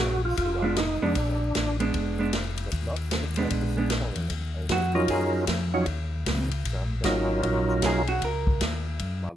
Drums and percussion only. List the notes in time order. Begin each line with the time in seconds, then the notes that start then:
0.37 kick, ride
0.76 snare, hi-hat pedal, ride
1.15 kick, ride
1.55 snare, hi-hat pedal, ride
1.80 ride
1.94 kick, ride
2.33 snare, hi-hat pedal, ride
2.58 ride
2.72 kick, ride
2.96 ride
3.11 snare, hi-hat pedal, ride
3.36 ride
3.50 kick, ride
3.90 snare, hi-hat pedal, ride
4.16 ride
4.30 kick, ride
4.69 kick, snare, hi-hat pedal, ride
5.08 kick, ride
5.47 kick, snare, hi-hat pedal, ride
5.86 kick, ride
6.26 kick, snare, hi-hat pedal, ride
6.51 ride
6.65 kick, ride
7.04 kick, snare, hi-hat pedal, ride
7.43 kick, ride
7.82 kick, snare, hi-hat pedal, ride
8.07 ride
8.22 kick, ride
8.47 kick
8.61 kick, snare, hi-hat pedal, ride
8.99 kick, ride